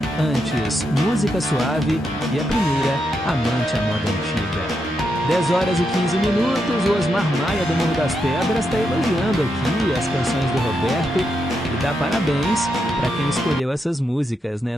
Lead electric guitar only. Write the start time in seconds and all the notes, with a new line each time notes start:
2.53 A#5
3.13 G5
3.29 F5
3.60 D#5
4.99 A#5
5.61 G5
6.09 F5
6.26 D5
7.48 F5
8.11 A5
8.40 G5
8.57 F5
8.72 F5
9.98 F5
10.58 A5
10.88 G5
11.03 F5
11.18 F5
12.45 A#5
13.08 D6
13.37 C6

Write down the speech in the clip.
antes Música Suave e a primeira, Amante à Moda Antiga. 10 horas e 15 minutos, o Osmar Maia do Morro das Pedras está elogiando aqui as canções do Roberto e dá parabéns para quem escolheu essas músicas, né?